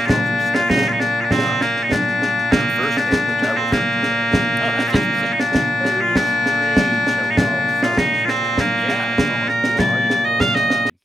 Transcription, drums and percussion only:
0.09 concert bass drum, snare
0.40 snare
0.55 snare
0.70 concert bass drum, snare
1.00 snare
1.31 concert bass drum, snare
1.46 snare
1.61 snare
1.76 snare
1.92 concert bass drum, snare
2.07 snare
2.22 snare
2.38 snare
2.52 concert bass drum, snare
2.82 snare
2.97 snare
3.12 concert bass drum, snare
3.27 snare
3.42 snare
3.72 concert bass drum, snare
4.03 snare
4.33 concert bass drum, snare
4.64 snare
4.79 snare
4.94 concert bass drum, snare
5.25 snare
5.40 snare
5.55 concert bass drum, snare
5.85 snare
6.16 concert bass drum, snare
6.31 snare
6.46 snare
6.61 snare
6.77 concert bass drum, snare
6.92 snare
7.07 snare
7.22 snare
7.37 concert bass drum, snare
7.67 snare
7.83 snare
7.97 concert bass drum, snare
8.13 snare
8.28 snare
8.43 snare
8.58 concert bass drum, snare
8.88 snare
9.18 concert bass drum, snare
9.49 snare
9.64 snare
9.79 concert bass drum, snare
10.10 snare
10.40 concert bass drum, snare
10.56 snare
10.70 snare
10.85 snare

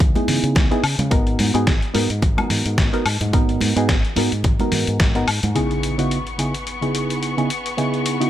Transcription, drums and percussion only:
0.00 kick, closed hi-hat, low conga
0.16 closed hi-hat, high conga
0.28 open hi-hat, low conga
0.44 closed hi-hat
0.55 kick, snare, closed hi-hat, high conga
0.71 closed hi-hat
0.84 open hi-hat, high woodblock
0.99 closed hi-hat, high conga
1.11 kick, closed hi-hat
1.27 closed hi-hat
1.39 open hi-hat, high conga
1.55 closed hi-hat
1.67 kick, snare, closed hi-hat
1.82 closed hi-hat
1.95 open hi-hat, high conga
2.10 closed hi-hat
2.22 kick, closed hi-hat, low conga
2.38 closed hi-hat, high conga, high woodblock
2.50 open hi-hat, low conga
2.66 closed hi-hat
2.78 kick, snare, closed hi-hat, high conga
2.94 closed hi-hat
3.06 open hi-hat, high woodblock
3.21 closed hi-hat, high conga
3.33 kick, closed hi-hat
3.49 closed hi-hat
3.61 open hi-hat, high conga
3.77 closed hi-hat
3.89 kick, snare, closed hi-hat
4.05 closed hi-hat
4.16 open hi-hat, high conga
4.32 closed hi-hat
4.44 kick, closed hi-hat, low conga
4.59 closed hi-hat, high conga
4.72 open hi-hat, low conga
4.87 closed hi-hat
4.99 kick, snare, closed hi-hat, high conga
5.15 closed hi-hat
5.28 open hi-hat, high woodblock
5.43 closed hi-hat, high conga
5.56 closed hi-hat
5.71 closed hi-hat
5.83 closed hi-hat
5.99 closed hi-hat
6.11 closed hi-hat
6.27 closed hi-hat
6.39 closed hi-hat
6.54 closed hi-hat
6.67 closed hi-hat
6.82 closed hi-hat
6.95 closed hi-hat
7.10 closed hi-hat
7.23 closed hi-hat
7.38 closed hi-hat
7.50 closed hi-hat
7.66 closed hi-hat
7.78 closed hi-hat
7.94 closed hi-hat
8.06 closed hi-hat
8.21 closed hi-hat

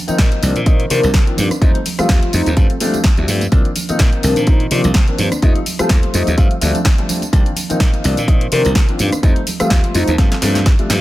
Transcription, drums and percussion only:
0.08 closed hi-hat, tambourine, maracas
0.18 kick, snare, closed hi-hat
0.32 closed hi-hat, high conga
0.43 open hi-hat, tambourine, maracas
0.56 closed hi-hat, tambourine, maracas
0.66 kick, closed hi-hat, tambourine
0.80 closed hi-hat
0.90 open hi-hat, tambourine, high conga, maracas
1.03 closed hi-hat, tambourine, low conga, maracas
1.14 kick, snare, closed hi-hat, tambourine
1.27 closed hi-hat
1.37 open hi-hat, tambourine, low conga, maracas
1.50 cross-stick, closed hi-hat, tambourine, high conga, maracas
1.62 kick, closed hi-hat, tambourine
1.75 closed hi-hat
1.85 open hi-hat, tambourine, low conga, maracas
1.99 cross-stick, closed hi-hat, tambourine, maracas
2.09 kick, snare, closed hi-hat, tambourine
2.23 closed hi-hat, high conga
2.33 open hi-hat, tambourine, maracas
2.46 closed hi-hat, tambourine, maracas
2.57 kick, closed hi-hat, tambourine
2.70 closed hi-hat
2.80 open hi-hat, tambourine, high conga, maracas
2.94 closed hi-hat, tambourine, low conga, maracas
3.04 kick, snare, closed hi-hat, tambourine, maracas
3.17 closed hi-hat
3.28 open hi-hat, tambourine, low conga, maracas
3.41 closed hi-hat, tambourine, high conga, maracas
3.52 kick, closed hi-hat, tambourine
3.65 closed hi-hat
3.75 open hi-hat, tambourine, low conga, maracas
3.89 closed hi-hat, tambourine, maracas
3.99 kick, snare, closed hi-hat, tambourine
4.13 closed hi-hat, high conga
4.23 open hi-hat, tambourine, maracas
4.36 closed hi-hat, tambourine, maracas
4.47 kick, closed hi-hat, tambourine
4.60 closed hi-hat
4.71 open hi-hat, tambourine, high conga, maracas
4.84 closed hi-hat, tambourine, low conga, maracas
4.94 kick, snare, closed hi-hat, tambourine
5.08 closed hi-hat
5.18 open hi-hat, tambourine, low conga, maracas
5.32 cross-stick, closed hi-hat, tambourine, high conga, maracas
5.42 kick, closed hi-hat, tambourine
5.56 closed hi-hat
5.66 open hi-hat, tambourine, low conga, maracas
5.79 cross-stick, closed hi-hat, tambourine, maracas
5.89 kick, snare, closed hi-hat, tambourine
6.03 closed hi-hat, high conga
6.14 open hi-hat, tambourine, maracas
6.27 closed hi-hat, tambourine, maracas
6.38 kick, closed hi-hat, tambourine, maracas
6.51 closed hi-hat
6.61 open hi-hat, tambourine, high conga, maracas
6.75 closed hi-hat, tambourine, low conga, maracas
6.85 kick, snare, closed hi-hat, tambourine
6.98 closed hi-hat
7.09 open hi-hat, tambourine, low conga, maracas
7.22 closed hi-hat, tambourine, high conga, maracas
7.33 kick, closed hi-hat, tambourine, maracas
7.46 closed hi-hat
7.56 open hi-hat, tambourine, low conga, maracas
7.70 closed hi-hat, tambourine, maracas
7.80 kick, snare, closed hi-hat, tambourine
7.93 closed hi-hat, high conga
8.04 open hi-hat, tambourine, maracas
8.17 closed hi-hat, tambourine, maracas
8.28 kick, closed hi-hat, tambourine, maracas
8.41 closed hi-hat
8.52 open hi-hat, tambourine, high conga, maracas
8.65 closed hi-hat, tambourine, low conga, maracas
8.75 kick, snare, closed hi-hat, tambourine, maracas
8.89 closed hi-hat
8.99 open hi-hat, tambourine, low conga, maracas
9.12 cross-stick, closed hi-hat, tambourine, high conga, maracas
9.23 kick, closed hi-hat, tambourine, maracas
9.36 closed hi-hat
9.47 open hi-hat, tambourine, low conga, maracas
9.60 cross-stick, closed hi-hat, tambourine, maracas
9.70 kick, snare, closed hi-hat, tambourine
9.84 closed hi-hat, high conga
9.94 open hi-hat, tambourine, maracas
10.08 closed hi-hat, tambourine, maracas
10.18 kick, snare, closed hi-hat, tambourine
10.32 snare, closed hi-hat
10.42 snare, open hi-hat, tambourine, high conga, maracas
10.55 snare, closed hi-hat, tambourine, low conga, maracas
10.66 kick, snare, closed hi-hat, tambourine
10.79 closed hi-hat
10.90 snare, open hi-hat, tambourine, low conga, maracas

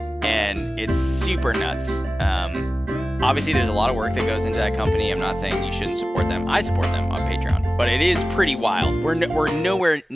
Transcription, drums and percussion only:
0.23 clap
0.56 tambourine
0.89 kick
1.22 clap, tambourine
1.55 clap
1.88 tambourine
2.21 kick
2.54 tambourine
3.37 snare
3.53 kick
3.87 tambourine
4.20 clap
4.53 tambourine
4.85 kick
5.19 tambourine
5.52 clap
5.84 tambourine
6.17 kick
6.51 tambourine
6.83 clap
7.17 tambourine
7.49 kick
7.83 tambourine
8.16 clap
8.49 tambourine
8.82 kick
9.14 tambourine
9.48 clap

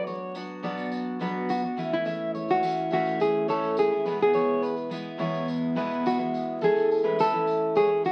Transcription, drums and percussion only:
0.07 tambourine
0.35 tambourine
0.63 tambourine
0.78 tambourine
0.92 tambourine
1.21 tambourine
1.49 tambourine
1.77 tambourine
2.05 tambourine
2.35 tambourine
2.48 tambourine
2.63 tambourine
2.91 tambourine
3.05 tambourine
3.20 tambourine
3.48 tambourine
3.62 tambourine
3.77 tambourine
4.06 tambourine
4.33 tambourine
4.63 tambourine
4.77 tambourine
4.91 tambourine
5.19 tambourine
5.34 tambourine
5.48 tambourine
5.77 tambourine
5.91 tambourine
6.06 tambourine
6.34 tambourine
6.61 tambourine
6.76 tambourine
6.91 tambourine
7.19 tambourine
7.47 tambourine
7.75 tambourine
8.04 tambourine

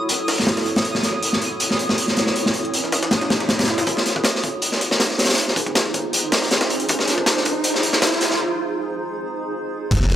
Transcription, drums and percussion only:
0.09 closed hi-hat
0.28 snare, closed hi-hat, open hi-hat
0.38 snare
0.47 snare, closed hi-hat, open hi-hat
0.57 snare, closed hi-hat
0.66 snare, closed hi-hat
0.76 snare, closed hi-hat, open hi-hat
0.84 closed hi-hat
0.95 snare
1.03 snare, closed hi-hat
1.23 closed hi-hat
1.33 snare
1.41 closed hi-hat
1.60 closed hi-hat
1.70 snare
1.79 closed hi-hat
1.89 snare
1.98 closed hi-hat
2.08 snare, closed hi-hat
2.16 snare, closed hi-hat
2.26 snare
2.36 closed hi-hat
2.46 snare
2.54 closed hi-hat, open hi-hat
2.65 closed hi-hat
2.74 closed hi-hat
2.84 snare
2.92 snare, closed hi-hat
3.03 snare, closed hi-hat
3.11 snare, closed hi-hat
3.21 snare, closed hi-hat
3.30 snare, closed hi-hat
3.40 snare, closed hi-hat
3.49 snare, closed hi-hat
3.59 snare, closed hi-hat
3.63 snare, closed hi-hat
3.68 snare, closed hi-hat
3.78 snare, closed hi-hat
3.87 kick, closed hi-hat
3.97 snare
4.06 snare, closed hi-hat
4.16 kick
4.24 snare, closed hi-hat
4.35 snare
4.43 kick, closed hi-hat
4.62 closed hi-hat
4.72 snare
4.81 closed hi-hat
4.91 snare
5.00 snare, closed hi-hat
5.10 snare, closed hi-hat
5.18 snare, closed hi-hat
5.25 snare, closed hi-hat
5.29 snare, closed hi-hat
5.33 snare, closed hi-hat
5.38 closed hi-hat
5.48 snare
5.56 kick, closed hi-hat, open hi-hat
5.66 kick, closed hi-hat
5.75 snare, closed hi-hat
5.86 snare
5.94 kick, closed hi-hat
6.13 closed hi-hat
6.32 snare, closed hi-hat, open hi-hat
6.42 snare
6.51 snare, closed hi-hat
6.61 snare, closed hi-hat
6.70 snare, closed hi-hat
6.80 closed hi-hat
6.89 kick, closed hi-hat
6.99 snare
7.08 snare, closed hi-hat
7.18 kick
7.26 snare, closed hi-hat
7.37 snare
7.45 kick, closed hi-hat
7.64 closed hi-hat
7.74 snare
7.83 closed hi-hat
7.93 snare
8.02 snare, closed hi-hat
8.12 snare, closed hi-hat
8.21 snare, closed hi-hat
8.31 snare
9.91 kick, closed hi-hat, crash
10.00 snare
10.09 snare, closed hi-hat

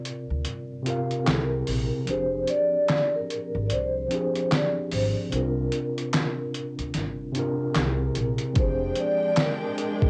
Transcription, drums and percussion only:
0.05 closed hi-hat
0.45 closed hi-hat
0.86 closed hi-hat
1.11 closed hi-hat
1.27 snare, clap, closed hi-hat
1.67 open hi-hat
2.07 closed hi-hat
2.48 closed hi-hat
2.88 snare, clap, closed hi-hat
3.30 closed hi-hat
3.70 closed hi-hat
4.11 closed hi-hat
4.35 closed hi-hat
4.52 snare, clap, closed hi-hat
4.92 open hi-hat
5.32 closed hi-hat
5.72 closed hi-hat
5.98 closed hi-hat
6.13 snare, clap, closed hi-hat
6.54 closed hi-hat
6.79 closed hi-hat
6.94 snare, closed hi-hat
7.35 closed hi-hat
7.75 snare, clap, closed hi-hat
8.15 closed hi-hat
8.38 closed hi-hat
8.55 kick, closed hi-hat
8.95 closed hi-hat
9.36 snare, clap, closed hi-hat
9.78 closed hi-hat
10.02 kick

